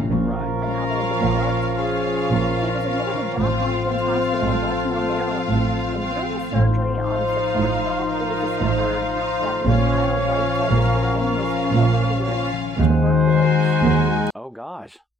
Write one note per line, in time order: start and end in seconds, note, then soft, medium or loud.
0.00 0.11 A#2 soft
0.00 0.65 C#4 soft
0.00 1.21 A#4 soft
0.00 1.48 C#5 soft
0.00 2.85 F5 soft
0.10 1.07 A#1 medium
0.10 1.07 A#2 medium
0.10 3.44 A#2 soft
0.10 3.35 F3 medium
0.10 3.36 F3 soft
0.10 3.35 C#4 soft
0.10 3.36 F4 soft
0.10 1.73 A#4 medium
0.10 3.36 F5 soft
0.10 3.36 C#6 soft
0.40 3.13 F3 soft
0.67 1.75 C#4 soft
0.67 2.85 C#4 soft
0.67 1.75 F4 soft
0.67 1.75 F5 soft
0.95 2.59 F4 soft
1.22 2.17 A#1 medium
1.22 2.17 A#2 medium
1.22 1.77 A#4 soft
1.50 2.04 C#5 soft
1.77 2.84 C#4 soft
1.77 2.84 F4 soft
1.77 2.32 G#4 medium
1.77 2.30 A#4 soft
1.77 2.85 F5 soft
2.05 3.44 C#5 soft
2.31 3.25 A#1 medium
2.31 3.25 A#2 soft
2.31 3.43 A#4 soft
2.31 3.40 A#4 medium
2.60 4.17 F4 soft
2.86 3.44 C#4 soft
2.86 3.39 C#4 soft
2.86 3.39 F4 soft
2.86 3.39 F5 soft
3.14 7.04 F3 soft
3.39 4.28 A1 medium
3.39 4.28 A2 medium
3.39 6.54 A2 soft
3.39 6.49 F3 soft
3.39 6.23 F3 medium
3.39 6.50 C4 soft
3.39 3.90 C4 soft
3.39 6.23 F4 soft
3.39 3.90 F4 soft
3.39 4.42 C5 medium
3.39 6.23 F5 soft
3.39 3.89 F5 soft
3.39 6.23 C6 soft
3.66 6.28 A3 soft
3.91 4.94 C4 soft
3.91 6.01 C4 soft
3.91 4.93 F4 soft
3.91 4.93 F5 soft
4.18 4.69 F4 soft
4.42 5.34 A1 medium
4.42 5.34 A2 medium
4.42 5.99 A4 medium
4.42 4.95 C5 soft
4.70 5.23 F4 soft
4.95 5.99 C4 soft
4.95 5.99 F4 soft
4.95 5.48 C5 soft
4.95 6.00 F5 soft
5.24 5.75 F4 soft
5.48 6.39 A1 medium
5.48 6.39 A2 medium
5.48 7.58 C5 soft
5.76 7.32 F4 soft
6.01 6.53 C4 soft
6.01 9.71 C4 soft
6.01 6.53 F4 soft
6.01 6.53 F5 soft
6.30 6.80 A3 soft
6.53 7.44 A1 medium
6.53 7.44 A2 medium
6.53 9.71 A2 soft
6.53 9.49 F3 soft
6.53 9.63 F3 soft
6.53 9.49 D#4 soft
6.53 9.69 D#4 medium
6.53 8.07 C5 medium
6.53 9.62 F5 medium
6.53 9.63 C6 soft
6.81 9.39 A3 soft
7.06 9.14 D#4 soft
7.06 8.09 D#4 soft
7.06 8.09 F4 soft
7.06 8.09 F5 soft
7.33 8.87 F4 soft
7.58 8.48 A1 medium
7.58 8.48 A2 medium
7.58 8.10 C5 soft
7.85 8.37 D#5 soft
8.10 9.12 D#4 soft
8.10 9.13 F4 soft
8.10 8.63 A#4 medium
8.10 8.62 C5 soft
8.10 9.13 F5 soft
8.38 9.71 D#5 soft
8.62 9.52 A1 medium
8.62 9.52 A2 medium
8.62 9.67 C5 medium
8.62 9.71 C5 soft
8.88 10.43 F4 soft
9.14 9.65 D#4 soft
9.14 9.71 D#4 soft
9.14 9.66 F4 soft
9.14 9.66 F5 soft
9.41 9.71 A3 soft
9.66 10.55 A#1 medium
9.66 12.83 A#2 soft
9.66 10.56 A#2 medium
9.66 12.75 F3 medium
9.66 12.48 F3 medium
9.66 10.17 C#4 soft
9.66 12.75 C#4 medium
9.66 12.52 C#4 medium
9.66 10.18 F4 soft
9.66 10.70 C#5 medium
9.66 12.48 F5 medium
9.66 10.17 F5 soft
9.66 12.48 C#6 soft
9.93 12.51 F3 soft
10.18 12.25 A#3 soft
10.18 11.19 C#4 soft
10.18 11.19 F4 soft
10.18 11.19 F5 soft
10.44 11.99 F4 soft
10.69 11.59 A#1 medium
10.69 11.59 A#2 medium
10.69 12.26 A#4 medium
10.69 11.19 C#5 soft
10.95 11.46 A#4 soft
11.20 12.24 C#4 soft
11.20 12.24 F4 soft
11.20 11.72 C#5 soft
11.20 12.24 F5 soft
11.47 12.83 A#4 soft
11.72 12.64 A#1 medium
11.72 12.64 A#2 medium
11.72 12.83 C#5 soft
12.00 12.84 F4 soft
12.25 12.83 A#3 soft
12.25 12.78 C#4 soft
12.25 12.78 F4 soft
12.25 12.78 F5 soft
12.52 12.83 F3 soft
12.78 13.69 D#2 medium
12.78 14.30 D#3 soft
12.78 14.30 G#3 medium
12.78 14.30 D#4 medium
12.78 14.30 F#4 medium
12.78 14.30 C5 medium
12.78 14.30 F#5 medium
12.78 14.30 G#5 soft
13.06 14.30 D#4 soft
13.32 14.30 G#3 soft
13.32 14.30 F#4 soft
13.32 14.30 G#5 soft
13.58 14.10 F#4 soft
13.83 14.30 D#2 medium
13.83 14.30 G#4 soft
14.11 14.30 F#4 soft